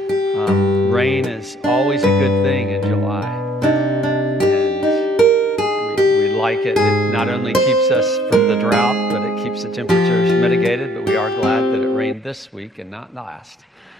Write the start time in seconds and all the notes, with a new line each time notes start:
0.09 G4
0.47 G2 G4
1.24 muted steel-string acoustic guitar stroke
1.64 D4
2.03 G2 B4
2.82 G#2
3.22 B2
3.62 C3 D4 D#4
4.03 D4
4.40 G4, muted steel-string acoustic guitar stroke
4.83 D#4
5.19 A#4
5.58 G#4
5.98 G4, muted steel-string acoustic guitar stroke
6.76 G#2 G#4
7.19 C4
7.55 C5, muted steel-string acoustic guitar stroke
7.95 D#4
8.32 G#3 A#4
8.72 G#4
9.10 muted steel-string acoustic guitar stroke
9.89 F3 F4 G4
10.29 F4
10.65 muted steel-string acoustic guitar stroke
11.07 G4
11.43 C4